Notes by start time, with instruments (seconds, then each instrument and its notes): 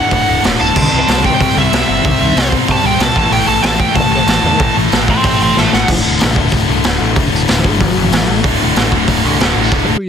Already playing: lead electric guitar F#5
0.09 picked electric bass D1, overdriven electric guitar D2 A2 D3, kick, open hi-hat
0.25 picked electric bass D1, overdriven electric guitar D2 A2 D3
0.42 picked electric bass D1, overdriven electric guitar D2 A2 D3, snare, open hi-hat
0.58 picked electric bass D1, overdriven electric guitar D2 A2 D3, lead electric guitar A5
0.73 picked electric bass C2, overdriven electric guitar C3 G3 C4, kick, crash
0.90 picked electric bass C2, overdriven electric guitar C3 G3 C4
1.06 picked electric bass C2, overdriven electric guitar C3 G3 C4, snare, open hi-hat
1.23 overdriven electric guitar C3 G3 C4, lead electric guitar G5, kick
1.39 picked electric bass C2, overdriven electric guitar C3 G3 C4, lead electric guitar G5, kick, open hi-hat
1.55 picked electric bass C2, overdriven electric guitar C3 G3 C4, lead electric guitar E5
1.72 picked electric bass C2, overdriven electric guitar C3 G3 C4, snare, open hi-hat
1.89 picked electric bass G1, overdriven electric guitar C3 G3 C4
2.03 picked electric bass C2, overdriven electric guitar C3 G3 C4, kick, open hi-hat
2.20 picked electric bass C2, overdriven electric guitar C3 G3 C4
2.35 picked electric bass C2, overdriven electric guitar C3 G3 C4, snare, open hi-hat
2.50 overdriven electric guitar C3 G3 C4, kick
2.67 picked electric bass C2, overdriven electric guitar C3 G3 C4, kick, open hi-hat
2.71 lead electric guitar A5
2.82 picked electric bass C2, overdriven electric guitar C3 G3 C4
2.86 lead electric guitar G5
2.98 picked electric bass C2, overdriven electric guitar C3 G3 C4, snare, open hi-hat
3.02 lead electric guitar A5
3.13 picked electric bass A1, overdriven electric guitar A2 E3 A3, kick
3.18 lead electric guitar A5
3.29 picked electric bass A1, overdriven electric guitar A2 E3 A3, lead electric guitar G5, open hi-hat
3.45 picked electric bass A1, overdriven electric guitar A2 E3 A3, lead electric guitar A5
3.61 picked electric bass A1, overdriven electric guitar A2 E3 A3, lead electric guitar A5, snare, open hi-hat
3.76 overdriven electric guitar A2 E3 A3
3.80 lead electric guitar G5, kick
3.92 overdriven electric guitar A2 E3 A3, kick, open hi-hat
3.96 picked electric bass A1, lead electric guitar A5
4.08 picked electric bass A1, overdriven electric guitar A2 E3 A3
4.13 lead electric guitar A5
4.24 picked electric bass A1, overdriven electric guitar A2 E3 A3, open hi-hat
4.29 snare
4.40 picked electric bass E2, overdriven electric guitar A2 E3 A3
4.57 picked electric bass A1, overdriven electric guitar A2 E3 A3, kick, open hi-hat
4.72 overdriven electric guitar A2 E3 A3
4.76 picked electric bass A1
4.88 overdriven electric guitar A2 E3 A3, open hi-hat
4.92 picked electric bass A1, snare
5.05 overdriven electric guitar A2 E3 A3, kick
5.10 lead electric guitar G5 C6
5.21 picked electric bass A1, overdriven electric guitar A2 E3 A3, kick, open hi-hat
5.26 lead electric guitar G5 C6
5.38 picked electric bass A1, overdriven electric guitar A2 E3 A3
5.42 lead electric guitar G5 C6
5.54 picked electric bass A1, overdriven electric guitar A2 E3 A3, snare
5.59 lead electric guitar E5 A5
5.70 picked electric bass A1, overdriven electric guitar A2 E3 A3, snare
5.74 lead electric guitar F#5
5.86 picked electric bass D1, overdriven electric guitar D2 A2 D3, distorted electric guitar A3 F#4, kick, crash
6.03 picked electric bass D1, overdriven electric guitar D2 A2 D3
6.20 picked electric bass A1, overdriven electric guitar D2 A2 D3, snare, open hi-hat
6.35 picked electric bass D1, overdriven electric guitar D2 A2 D3, kick
6.51 picked electric bass D1, overdriven electric guitar D2 A2 D3, kick, open hi-hat
6.67 picked electric bass C2, overdriven electric guitar D2 A2 D3, distorted electric guitar A3 F#4
6.84 picked electric bass D1, overdriven electric guitar D2 A2 D3, distorted electric guitar A3 F#4, snare, open hi-hat
7.00 picked electric bass A1, overdriven electric guitar D2 A2 D3
7.16 picked electric bass D1, overdriven electric guitar D2 A2 D3, distorted electric guitar A3 F#4, kick, open hi-hat
7.31 picked electric bass D1, overdriven electric guitar D2 A2 D3
7.48 picked electric bass D1, overdriven electric guitar D2 A2 D3, snare, open hi-hat
7.64 picked electric bass G1, overdriven electric guitar D2 A2 D3, kick
7.81 picked electric bass F#1, overdriven electric guitar F#2 C#3 F#3, kick, open hi-hat
7.96 picked electric bass F#1, overdriven electric guitar F#2 C#3 F#3
8.12 picked electric bass A1, overdriven electric guitar A2 E3 A3, snare, open hi-hat
8.28 picked electric bass A1, overdriven electric guitar A2 E3 A3
8.44 picked electric bass D1, overdriven electric guitar D2 A2 D3, distorted electric guitar A3 F#4, kick, open hi-hat
8.60 picked electric bass D1, overdriven electric guitar D2 A2 D3
8.76 picked electric bass A1, overdriven electric guitar D2 A2 D3, snare, open hi-hat
8.92 picked electric bass D1, overdriven electric guitar D2 A2 D3, kick
9.07 picked electric bass D1, overdriven electric guitar D2 A2 D3, kick, open hi-hat
9.22 picked electric bass C2, overdriven electric guitar D2 A2 D3, distorted electric guitar A3 F#4
9.38 picked electric bass D1, overdriven electric guitar D2 A2 D3, distorted electric guitar A3 F#4, snare, open hi-hat
9.55 picked electric bass A1, overdriven electric guitar D2 A2 D3
9.71 picked electric bass D1, overdriven electric guitar D2 A2 D3, distorted electric guitar A3 F#4, kick, open hi-hat
9.88 picked electric bass D1, overdriven electric guitar D2 A2 D3